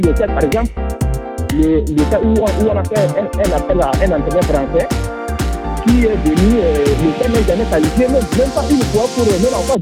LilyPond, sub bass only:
\new Staff \with { instrumentName = "Sub bass" } { \clef bass \time 4/4 \key d \minor \tempo 4 = 123 c,8 c,8 c,8 c,8 c8 r16 e,16 c,8 cis,8 | d,8 d,8 d,8 f,8 d8 r16 d,16 a,,8 fis,,8 | g,,8 g,,8 g,,8 g,,8 g,8 r16 d,16 bes,,8 a,,8 | bes,,8 bes,,8 bes,,8 c,8 bes,8 r16 d,16 bes,,8 b,,8 |
c,8 c,8 c,8 d,8 c8 r16 f,16 c,8 cis,8 | }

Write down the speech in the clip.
le Tchad, par exemple, le, cas où, on a fait un, appel à un entraîneur français qui est venu, euh, le Tchad n'est jamais qualifié, même, pas une fois pour, même en face